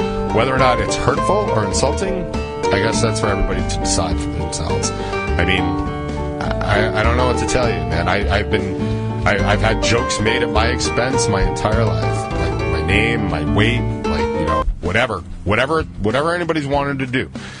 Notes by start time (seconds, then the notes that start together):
0.00 G1 G3 A4
0.27 D4 G4 A#4
0.57 G1 D3 C5
0.87 D4 G4 A#4 D5
1.16 A1 A3 C5
1.45 D#4 A4 A#4 C5
1.55 A#4
1.63 A#4
1.71 D#2 A#4
1.76 A3 A#4
1.86 A#4
1.93 A#4
2.05 D#4 A4 C5
2.34 D2 D3 A4
2.63 D4 F#4 A4 A#4
2.92 A1 A3 A4
3.22 D4 F#4 G4 A4
3.52 G1 G3
3.81 D4 G4 A#4
4.10 D2 D3
4.39 D4 G4 A#4
4.69 G1 G3 A#4
4.83 A4
4.99 D4 G4 A#4
5.13 G4
5.27 D2 D3 G4
5.57 D4 F#4 G4 A#4
5.86 D2 D3
6.16 D4 F#4 A4
6.45 A1 A3
6.75 D4 F#4 A4
7.04 D#2 D#3 A#4
7.19 A4
7.33 D#4 G4 A#4
7.48 G4
7.62 A#1 A#3 A4
7.92 D#4 G4 A4 A#4
8.21 D2 D3
8.50 D4 F#4 A4
8.79 A1 A3
9.09 D4 F#4 A4
9.38 G1 G3 C5
9.53 A#4
9.68 D4 G4 A#4
9.83 D5
9.96 D2 D3 C5
10.19 C5
10.26 D4 G4 A#4
10.55 D#2 D#3 A4
10.85 D#4 G4 A#4
11.13 A#1 A#3 A#4
11.43 D#4 G4 A#4
11.72 A1 A3 A#4
11.87 A4
12.02 G4 A4 C#5
12.10 G4
12.16 G4
12.24 G4
12.31 A1 E3 G4
12.38 G4
12.46 G4
12.52 A4
12.59 G4 A4 C#5
12.89 D2 D3
13.18 D4 A4 F#5
13.47 A1 A3
13.76 D4 F#4 A4
14.04 A3 A4
14.19 A#4
14.34 D#4 A4 C5
14.47 C5